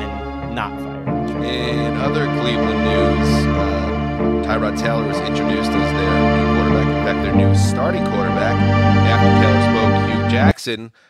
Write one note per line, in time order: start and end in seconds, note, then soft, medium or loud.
0.00 0.84 C#2 soft
0.00 0.84 C#3 soft
0.00 0.83 C#4 soft
0.00 0.83 G#4 soft
0.00 0.84 F5 soft
0.14 0.33 C#3 soft
0.45 0.64 C#3 soft
0.77 0.95 C#3 soft
1.07 4.16 D2 soft
1.07 1.97 D3 medium
1.07 4.16 D3 soft
1.07 1.27 D3 soft
1.07 4.16 A3 medium
1.07 1.30 A3 soft
1.07 4.16 F4 soft
1.07 1.30 F4 soft
1.07 4.17 D5 medium
1.39 1.58 D3 soft
1.71 1.89 D3 soft
2.02 2.20 D3 medium
2.33 2.51 D4 soft
2.64 2.83 D3 medium
2.95 3.17 A3 soft
2.95 3.14 D4 soft
2.95 3.17 F4 soft
3.27 3.45 D3 soft
3.57 3.76 D3 soft
3.89 4.08 D3 soft
4.20 7.29 D2 soft
4.20 4.39 D3 medium
4.20 7.29 D3 medium
4.20 4.42 A3 soft
4.20 7.29 A3 medium
4.20 4.42 F4 soft
4.20 7.29 F4 soft
4.20 7.29 D5 medium
4.51 4.70 D3 soft
4.83 5.02 D3 soft
5.14 5.33 D3 medium
5.46 5.64 D4 soft
5.77 5.96 D3 medium
6.07 6.29 A3 soft
6.07 6.27 D4 soft
6.07 6.29 F4 soft
6.39 6.58 D3 soft
6.70 6.89 D3 medium
7.02 7.21 D3 soft
7.31 10.44 G1 medium
7.31 10.44 G2 medium
7.31 7.52 G2 medium
7.31 7.54 A#3 medium
7.31 10.41 A#3 medium
7.31 7.53 D4 soft
7.31 10.41 G4 medium
7.31 10.41 D5 medium
7.64 7.83 G2 soft
7.96 8.15 G2 soft
8.27 8.46 G2 medium
8.57 8.76 G3 soft
8.88 9.07 G2 medium
9.20 9.39 G3 soft
9.20 9.42 A#3 medium
9.20 9.42 D4 medium
9.51 9.70 G2 soft
9.82 10.01 G2 medium
10.13 10.32 G2 soft
10.44 10.51 G1 medium
10.44 10.51 G2 medium
10.44 10.51 A#3 medium
10.44 10.51 D4 medium
10.44 10.51 G4 medium
10.44 10.51 D5 medium